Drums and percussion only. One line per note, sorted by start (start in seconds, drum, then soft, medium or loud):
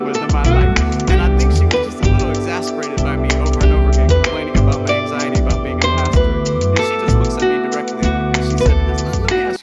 0.14 shaker medium
0.29 kick loud
0.29 closed hi-hat soft
0.29 shaker soft
0.45 closed hi-hat medium
0.45 shaker soft
0.76 finger snap medium
0.76 closed hi-hat soft
0.76 shaker medium
0.92 closed hi-hat soft
0.92 shaker soft
1.00 closed hi-hat medium
1.07 kick loud
1.07 closed hi-hat medium
1.07 shaker soft
1.40 shaker medium
1.56 closed hi-hat soft
1.56 shaker soft
1.71 finger snap medium
1.71 closed hi-hat medium
1.71 shaker soft
2.03 kick loud
2.03 shaker medium
2.19 closed hi-hat soft
2.19 shaker soft
2.35 closed hi-hat medium
2.35 shaker soft
2.67 shaker medium
2.83 closed hi-hat soft
2.83 shaker soft
2.98 closed hi-hat medium
2.98 shaker soft
3.30 finger snap medium
3.30 closed hi-hat soft
3.30 shaker medium
3.46 closed hi-hat soft
3.46 shaker soft
3.53 closed hi-hat medium
3.61 kick loud
3.61 closed hi-hat medium
3.61 shaker soft
3.93 closed hi-hat soft
3.93 shaker medium
4.09 kick medium
4.09 closed hi-hat soft
4.09 shaker soft
4.24 finger snap medium
4.24 closed hi-hat medium
4.24 shaker soft
4.57 shaker medium
4.72 closed hi-hat soft
4.72 shaker soft
4.87 closed hi-hat soft
4.87 shaker soft
5.20 shaker medium
5.35 kick loud
5.35 closed hi-hat soft
5.35 shaker soft
5.50 closed hi-hat medium
5.50 shaker soft
5.82 finger snap medium
5.82 closed hi-hat soft
5.82 shaker medium
5.98 closed hi-hat soft
5.98 shaker soft
6.05 closed hi-hat medium
6.13 kick loud
6.13 closed hi-hat medium
6.13 shaker soft
6.46 shaker medium
6.61 closed hi-hat soft
6.61 shaker soft
6.76 finger snap medium
6.76 closed hi-hat medium
6.76 shaker soft
7.08 kick loud
7.08 shaker medium
7.25 closed hi-hat soft
7.25 shaker soft
7.40 closed hi-hat soft
7.40 shaker soft
7.72 shaker medium
7.88 closed hi-hat soft
7.88 shaker soft
8.03 closed hi-hat medium
8.03 shaker soft
8.34 finger snap medium
8.34 closed hi-hat soft
8.34 shaker medium
8.50 closed hi-hat soft
8.50 shaker soft
8.58 closed hi-hat medium
8.66 kick loud
8.66 closed hi-hat medium
8.66 shaker soft
8.98 shaker medium
9.13 kick medium
9.13 closed hi-hat soft
9.13 shaker soft
9.28 finger snap medium
9.28 closed hi-hat medium
9.28 shaker soft